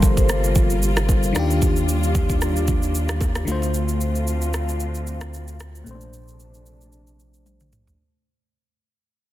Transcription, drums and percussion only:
0.02 kick, high bongo, low conga, shaker
0.17 kick, shaker
0.29 cross-stick, shaker
0.44 shaker
0.55 kick, low conga, shaker
0.70 shaker
0.83 shaker
0.97 cross-stick, low bongo, shaker
1.09 kick, high bongo, shaker
1.23 shaker
1.35 cross-stick, low bongo, shaker
1.50 high bongo, shaker
1.62 kick, low conga, shaker
1.76 shaker
1.88 low bongo, shaker
2.03 shaker
2.15 kick, high bongo, low conga, shaker
2.29 kick, shaker
2.41 cross-stick, shaker
2.56 shaker
2.68 kick, low conga, shaker
2.82 shaker
2.95 shaker
3.09 cross-stick, low bongo, shaker
3.21 kick, high bongo, shaker
3.35 cross-stick, shaker
3.48 low bongo, shaker
3.62 high bongo, shaker
3.74 shaker
3.89 shaker
4.01 shaker
4.15 shaker
4.27 shaker
4.42 shaker
4.54 cross-stick, shaker
4.69 shaker
4.80 shaker
4.95 shaker
5.07 shaker
5.21 cross-stick, shaker
5.34 shaker
5.48 shaker
5.60 cross-stick, shaker
5.75 shaker
5.87 shaker
6.01 shaker
6.13 shaker
6.28 shaker
6.40 shaker
6.54 shaker
6.66 shaker
6.81 shaker
6.92 shaker
7.07 shaker
7.20 shaker
7.34 shaker
7.46 high tom, shaker
7.60 mid tom, shaker
7.73 mid tom, shaker
7.87 floor tom, shaker

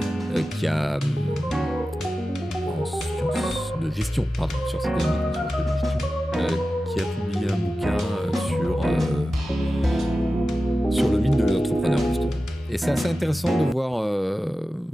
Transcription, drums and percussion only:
0.01 hi-hat pedal, ride
0.19 snare
0.35 snare, ride
0.51 ride
1.01 hi-hat pedal, ride
1.36 ride
1.51 ride
2.01 hi-hat pedal, ride
2.35 ride
2.51 ride
3.01 hi-hat pedal, ride
3.35 snare, ride
3.51 ride
4.01 hi-hat pedal, ride
4.34 ride
4.50 ride
4.99 hi-hat pedal, ride
5.34 ride
5.50 ride
5.66 snare
5.83 snare
6.00 hi-hat pedal, ride
6.33 ride
6.49 ride
6.98 hi-hat pedal, ride
7.33 ride
7.49 ride
7.99 hi-hat pedal, ride
8.33 snare, ride
8.48 mid tom
8.65 mid tom
8.82 mid tom
8.99 snare, hi-hat pedal
9.33 kick, crash
9.83 kick, crash
9.99 hi-hat pedal
10.49 ride
10.98 snare, hi-hat pedal, ride
11.32 ride
11.48 ride
11.97 snare, hi-hat pedal, ride
12.32 ride
12.47 ride
12.97 snare, hi-hat pedal, ride
13.46 snare, ride

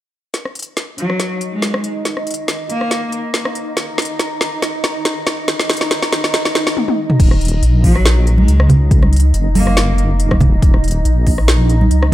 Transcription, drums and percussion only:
0.34 snare, closed hi-hat
0.45 cross-stick
0.55 closed hi-hat
0.59 closed hi-hat
0.62 closed hi-hat
0.77 snare, closed hi-hat
0.98 closed hi-hat
1.10 cross-stick
1.20 snare, closed hi-hat
1.41 closed hi-hat
1.62 snare, closed hi-hat
1.74 cross-stick
1.84 closed hi-hat
2.05 snare, closed hi-hat
2.17 cross-stick
2.27 closed hi-hat
2.31 closed hi-hat
2.34 closed hi-hat
2.48 snare, closed hi-hat
2.70 closed hi-hat
2.81 cross-stick
2.91 snare, closed hi-hat
3.12 closed hi-hat
3.34 snare, closed hi-hat
3.45 cross-stick
3.55 closed hi-hat
3.77 snare, closed hi-hat
3.98 snare, closed hi-hat
4.02 closed hi-hat
4.05 closed hi-hat
4.19 snare, closed hi-hat
4.41 snare, closed hi-hat
4.62 snare, closed hi-hat
4.84 snare, closed hi-hat
5.05 snare, closed hi-hat
5.27 snare, closed hi-hat
5.48 snare, closed hi-hat
5.60 snare
5.70 snare, closed hi-hat
5.73 closed hi-hat
5.77 closed hi-hat
5.81 snare
5.91 snare, closed hi-hat
6.02 snare
6.13 snare, closed hi-hat
6.24 snare
6.34 snare, closed hi-hat
6.45 snare
6.55 snare, closed hi-hat
6.67 snare
6.77 high tom
6.88 high tom
7.10 mid tom
7.20 kick, closed hi-hat, crash
7.31 cross-stick
7.41 closed hi-hat
7.45 closed hi-hat
7.48 closed hi-hat
7.63 closed hi-hat
7.84 kick, open hi-hat
7.96 cross-stick
8.06 snare, closed hi-hat
8.27 closed hi-hat
8.38 high conga
8.48 closed hi-hat
8.60 cross-stick
8.69 closed hi-hat, low conga
8.91 kick, closed hi-hat
9.02 cross-stick, high conga
9.13 closed hi-hat
9.16 closed hi-hat
9.20 closed hi-hat
9.34 closed hi-hat
9.55 open hi-hat, high conga
9.67 cross-stick
9.77 snare, closed hi-hat
9.98 closed hi-hat
10.20 closed hi-hat
10.31 kick, cross-stick, high conga
10.40 kick, closed hi-hat, low conga
10.62 kick, closed hi-hat
10.74 cross-stick
10.84 closed hi-hat
10.88 closed hi-hat
10.91 closed hi-hat
11.05 closed hi-hat
11.27 kick, open hi-hat
11.38 cross-stick
11.48 snare, closed hi-hat
11.70 closed hi-hat
11.81 high conga
11.91 closed hi-hat
12.03 cross-stick

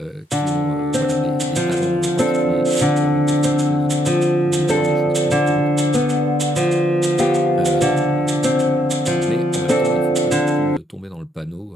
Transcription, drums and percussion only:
0.31 shaker
0.47 shaker
0.94 shaker
1.09 shaker
1.40 shaker
1.56 shaker
1.71 shaker
1.77 shaker
1.82 shaker
2.03 shaker
2.18 shaker
2.34 shaker
2.65 shaker
2.68 shaker
2.70 shaker
2.72 shaker
2.74 shaker
2.76 shaker
2.79 shaker
2.81 shaker
2.96 shaker
3.28 shaker
3.43 shaker
3.59 shaker
3.90 shaker
4.06 shaker
4.21 shaker
4.53 shaker
4.68 shaker
4.84 shaker
5.15 shaker
5.31 shaker
5.47 shaker
5.78 shaker
5.93 shaker
6.09 shaker
6.40 shaker
6.56 shaker
6.71 shaker
7.03 shaker
7.18 shaker
7.34 shaker
7.65 shaker
7.81 shaker
7.97 shaker
8.28 shaker
8.43 shaker
8.59 shaker
8.90 shaker
9.06 shaker
9.22 shaker
9.53 shaker
9.69 shaker
9.85 shaker
10.16 shaker
10.31 shaker
10.47 shaker

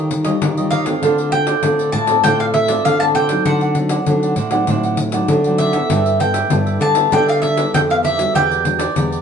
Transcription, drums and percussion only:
0.11 pandeiro
0.25 pandeiro
0.42 pandeiro
0.57 pandeiro
0.71 pandeiro
0.86 pandeiro
1.03 pandeiro
1.18 pandeiro
1.32 pandeiro
1.47 pandeiro
1.63 pandeiro
1.79 pandeiro
1.93 pandeiro
2.07 pandeiro
2.24 pandeiro
2.40 pandeiro
2.54 pandeiro
2.68 pandeiro
2.85 pandeiro
3.01 pandeiro
3.15 pandeiro
3.29 pandeiro
3.45 pandeiro
3.61 pandeiro
3.75 pandeiro
3.89 pandeiro
4.06 pandeiro
4.23 pandeiro
4.36 pandeiro
4.51 pandeiro
4.67 pandeiro
4.83 pandeiro
4.97 pandeiro
5.12 pandeiro
5.28 pandeiro
5.44 pandeiro
5.58 pandeiro
5.73 pandeiro
5.90 pandeiro
6.06 pandeiro
6.20 pandeiro
6.34 pandeiro
6.50 pandeiro
6.67 pandeiro
6.81 pandeiro
6.95 pandeiro
7.12 pandeiro
7.28 pandeiro
7.43 pandeiro
7.57 pandeiro
7.75 pandeiro
7.90 pandeiro
8.04 pandeiro
8.19 pandeiro
8.36 pandeiro
8.51 pandeiro
8.65 pandeiro
8.79 pandeiro
8.96 pandeiro
9.12 pandeiro

